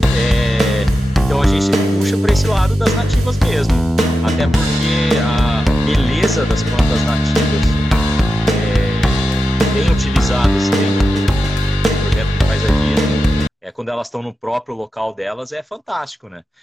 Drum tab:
CC |x---------------|----------------|x-x-x-x-x-x-x-x-|x-x-x-x-x-x-x-x-|
HH |--o-o-o-o-o-o-o-|o-o-o-o-o-o-o---|----------------|----------------|
SD |-o--o-------o---|-o--o-------o-o-|-o--o-------o--o|-o--o-------o---|
FT |----------------|---------------o|----------------|----------------|
BD |o-o---o-o-o-----|o-o---o-o-o-----|o-----o-o-o---o-|o-----o-o-o---o-|

CC |x-x-x-x-x-x-x-x-|x-x-x-x-x-x-x-x-|
HH |----------------|----------------|
SD |----o-------o--o|-o--o-------o--o|
FT |----------------|----------------|
BD |o-----o-o-o---o-|o-----o-o-o---o-|